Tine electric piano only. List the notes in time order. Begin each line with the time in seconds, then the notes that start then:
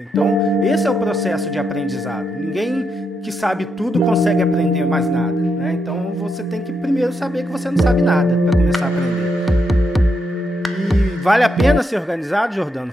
0.14 G3 D4 A4
0.19 A#4 F5
3.95 F3 D#4 G4
4.00 A#4 F5
7.76 F3 E4 A4
7.81 F4 C5 D5
11.57 F3 F4 A4
11.62 C5 F5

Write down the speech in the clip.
Então, esse é o processo de aprendizado. Ninguém que sabe tudo consegue aprender mais nada, né? Então, você tem que primeiro saber que você não sabe nada para começar a aprender. E vale a pena ser organizado, Jordano?